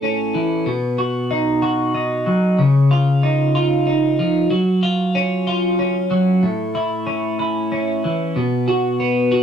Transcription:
clean electric guitar
Already playing: A2 A4
0.02 C#4
0.34 E3
0.66 B2
0.98 F#4
1.31 D#4
1.62 F#4
1.94 D#4
2.26 F#3
2.59 C#3
2.91 F4
3.23 D#4
3.55 F4
3.87 D#4
4.19 F3
4.50 F#3
4.83 F4
5.15 C#4
5.47 F4
5.79 C#4
6.11 F#3
6.43 A2
6.75 E4
7.07 C#4
7.39 E4
7.72 C#4
8.04 E3
8.36 B2
8.68 F#4
9.00 B3
9.32 F#4

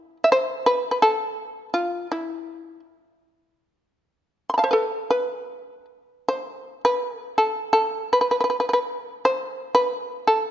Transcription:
shamisen
Already playing: E4
0.24 E5
0.32 C5
0.66 B4
0.91 B4
1.02 A4
1.74 F4
2.12 E4
4.50 C6
4.54 A5 B5
4.59 F5
4.64 C5 E5
4.71 A4 B4
5.10 B4
6.28 C5
6.85 B4
7.17 A4
7.38 A4
7.73 A4
8.13 B4
8.21 B4
8.31 B4
8.40 B4
8.50 B4
8.60 B4
8.69 B4
8.73 B4
9.25 C5
9.75 B4
10.27 A4

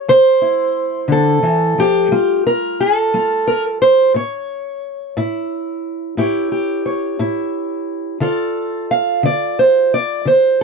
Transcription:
steel-string acoustic guitar
0.08 D3 C5
0.42 E4
1.08 D3
1.12 A4
1.43 E3
1.78 F3 G4
2.12 G3 F4
2.47 A#4
2.80 A4
3.14 G3 F4
3.47 A#4
3.82 C5
4.14 A2 C#5
5.17 A2 E4
6.17 A2 E4 G4 C#5
6.52 G4
6.86 C#5
7.19 A2 E4
8.20 D3 F4 A4 D5
8.91 F5
9.23 D3 D5
9.59 C5
9.94 D5
10.25 D3 C5

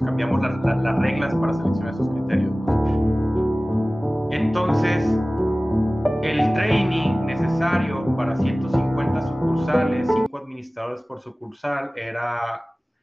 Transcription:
upright piano
Already playing: C2 G2 C3 E3
0.31 G2
0.64 C2
0.98 G2
1.32 E3
1.65 G2
1.99 C3
2.32 G2
2.68 D1 D2
3.01 A2
3.35 F#3
3.69 A2
4.02 D3
4.36 A2
4.68 D1 D2
5.04 A2
5.38 F#3
5.71 A2
6.05 D3 D5
6.39 A2 F#5
6.71 C2
7.05 G2
7.39 E3
7.73 G2
8.06 C3
8.39 G2
8.74 C2
9.07 G2
9.41 E3
9.74 G2 B3 B4
10.09 A3 A4 B5

